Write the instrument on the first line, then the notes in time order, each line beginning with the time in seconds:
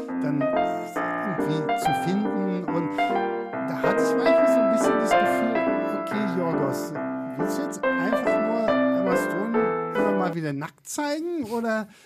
grand piano
0.08 F2
0.41 D#5
0.53 F3 A3 D#4 F5
0.96 A#1
1.38 G3 A#3 D4
1.69 F5
1.82 F1 G5
2.24 G3 A#3 D4
2.68 G2
2.98 F5
3.09 G3 A#3 F4
3.15 G5
3.53 C2
3.83 D#4 A#4 C5 D#5
3.96 E3 G#3 A#3 C4
4.26 E4 E5
4.38 F2
4.80 F3 G3 A3 D4 G4 D5
4.85 D4 A4
5.11 F4 C5 D5 F5
5.24 C2
5.55 E4 E5
5.66 F3 G3 A3 D4
6.11 C2 C3
6.52 F3 G3 A3 D4
6.95 C2
7.39 F3 G3 A3 D4
7.83 F2 C5
8.12 D5
8.25 F3 G3 A3 D4 E5
8.67 C2 C3 D5
9.06 B4
9.11 F3 G3 A3 D4 C5
9.54 E2 A4
9.95 E3 G3 D4 B4